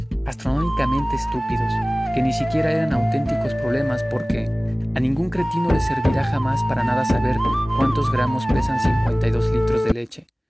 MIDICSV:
0, 0, Header, 1, 5, 480
1, 0, Start_track
1, 0, Tempo, 699301
1, 72, Time_signature, 4, 2, 24, 8
1, 6808, End_track
2, 0, Start_track
2, 0, Title_t, "Ney"
2, 0, Program_c, 0, 77
2, 389, Note_on_c, 0, 86, 70
2, 433, Note_on_c, 0, 84, 90
2, 443, Note_off_c, 0, 86, 0
2, 676, Note_on_c, 0, 82, 90
2, 687, Note_off_c, 0, 84, 0
2, 881, Note_off_c, 0, 82, 0
2, 881, Note_on_c, 0, 82, 69
2, 934, Note_on_c, 0, 81, 86
2, 944, Note_off_c, 0, 82, 0
2, 1252, Note_on_c, 0, 79, 89
2, 1262, Note_off_c, 0, 81, 0
2, 1419, Note_on_c, 0, 77, 82
2, 1429, Note_off_c, 0, 79, 0
2, 1651, Note_on_c, 0, 76, 91
2, 1661, Note_off_c, 0, 77, 0
2, 1698, Note_on_c, 0, 77, 75
2, 1708, Note_off_c, 0, 76, 0
2, 1733, Note_on_c, 0, 76, 90
2, 1744, Note_off_c, 0, 77, 0
2, 1999, Note_off_c, 0, 76, 0
2, 2006, Note_on_c, 0, 77, 89
2, 2226, Note_off_c, 0, 77, 0
2, 2240, Note_on_c, 0, 76, 83
2, 2368, Note_on_c, 0, 74, 80
2, 2378, Note_off_c, 0, 76, 0
2, 3205, Note_off_c, 0, 74, 0
2, 3683, Note_on_c, 0, 82, 89
2, 3914, Note_on_c, 0, 81, 106
2, 3924, Note_off_c, 0, 82, 0
2, 4147, Note_on_c, 0, 82, 80
2, 4158, Note_off_c, 0, 81, 0
2, 4205, Note_on_c, 0, 81, 87
2, 4215, Note_off_c, 0, 82, 0
2, 4278, Note_on_c, 0, 79, 80
2, 4288, Note_off_c, 0, 81, 0
2, 4345, Note_on_c, 0, 81, 75
2, 4355, Note_off_c, 0, 79, 0
2, 4357, Note_on_c, 0, 84, 73
2, 4367, Note_off_c, 0, 81, 0
2, 4413, Note_on_c, 0, 82, 102
2, 4423, Note_off_c, 0, 84, 0
2, 4646, Note_off_c, 0, 82, 0
2, 4654, Note_on_c, 0, 81, 109
2, 5069, Note_on_c, 0, 84, 104
2, 5079, Note_off_c, 0, 81, 0
2, 5172, Note_on_c, 0, 86, 106
2, 5182, Note_off_c, 0, 84, 0
2, 5263, Note_off_c, 0, 86, 0
2, 5276, Note_on_c, 0, 84, 96
2, 5367, Note_on_c, 0, 86, 99
2, 5378, Note_off_c, 0, 84, 0
2, 5439, Note_on_c, 0, 84, 100
2, 5449, Note_off_c, 0, 86, 0
2, 5520, Note_on_c, 0, 86, 101
2, 5531, Note_off_c, 0, 84, 0
2, 5585, Note_off_c, 0, 86, 0
2, 5594, Note_on_c, 0, 84, 104
2, 5679, Note_on_c, 0, 82, 93
2, 5689, Note_off_c, 0, 84, 0
2, 5778, Note_on_c, 0, 81, 93
2, 5789, Note_off_c, 0, 82, 0
2, 5855, Note_off_c, 0, 81, 0
2, 5869, Note_on_c, 0, 81, 101
2, 5904, Note_on_c, 0, 82, 92
2, 5914, Note_off_c, 0, 81, 0
2, 5961, Note_on_c, 0, 81, 111
2, 5971, Note_off_c, 0, 82, 0
2, 6233, Note_on_c, 0, 69, 91
2, 6243, Note_off_c, 0, 81, 0
2, 6808, Note_off_c, 0, 69, 0
2, 6808, End_track
3, 0, Start_track
3, 0, Title_t, "Cello section"
3, 0, Program_c, 1, 48
3, 79, Note_on_c, 1, 45, 63
3, 3900, Note_off_c, 1, 45, 0
3, 3908, Note_on_c, 1, 45, 73
3, 6808, Note_off_c, 1, 45, 0
3, 6808, End_track
4, 0, Start_track
4, 0, Title_t, "Upright bass"
4, 0, Program_c, 2, 32
4, 78, Note_on_c, 2, 33, 83
4, 174, Note_off_c, 2, 33, 0
4, 314, Note_on_c, 2, 33, 79
4, 906, Note_off_c, 2, 33, 0
4, 1029, Note_on_c, 2, 33, 90
4, 1821, Note_off_c, 2, 33, 0
4, 1997, Note_on_c, 2, 33, 92
4, 2096, Note_off_c, 2, 33, 0
4, 2234, Note_on_c, 2, 33, 74
4, 2827, Note_off_c, 2, 33, 0
4, 2948, Note_on_c, 2, 33, 101
4, 3741, Note_off_c, 2, 33, 0
4, 3903, Note_on_c, 2, 33, 96
4, 4008, Note_off_c, 2, 33, 0
4, 4149, Note_on_c, 2, 33, 88
4, 4743, Note_off_c, 2, 33, 0
4, 4868, Note_on_c, 2, 33, 103
4, 5659, Note_off_c, 2, 33, 0
4, 5828, Note_on_c, 2, 33, 105
4, 5930, Note_off_c, 2, 33, 0
4, 6068, Note_on_c, 2, 33, 86
4, 6662, Note_off_c, 2, 33, 0
4, 6808, End_track
5, 0, Start_track
5, 0, Title_t, "Frame drum"
5, 3911, Note_on_c, 9, 64, 99
5, 3980, Note_off_c, 9, 64, 0
5, 4153, Note_on_c, 9, 64, 97
5, 4222, Note_off_c, 9, 64, 0
5, 4872, Note_on_c, 9, 64, 95
5, 4941, Note_off_c, 9, 64, 0
5, 5112, Note_on_c, 9, 64, 67
5, 5181, Note_off_c, 9, 64, 0
5, 5358, Note_on_c, 9, 64, 70
5, 5427, Note_off_c, 9, 64, 0
5, 5836, Note_on_c, 9, 64, 84
5, 5905, Note_off_c, 9, 64, 0
5, 6074, Note_on_c, 9, 64, 82
5, 6143, Note_off_c, 9, 64, 0
5, 6808, End_track
0, 0, End_of_file